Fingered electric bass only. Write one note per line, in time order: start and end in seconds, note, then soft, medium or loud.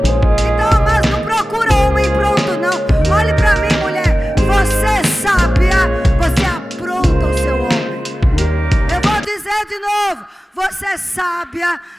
0.04 0.62 A#1 loud
0.72 1.16 C2 loud
1.70 2.28 C#2 loud
2.89 3.04 C2 medium
3.04 3.38 D#2 loud
3.38 3.82 C2 loud
4.37 4.95 G#1 loud
5.37 5.95 A#1 loud
6.05 6.49 C2 loud
7.04 7.62 C#2 loud
8.23 8.37 C2 medium
8.37 8.72 D#2 loud
8.72 9.16 C2 medium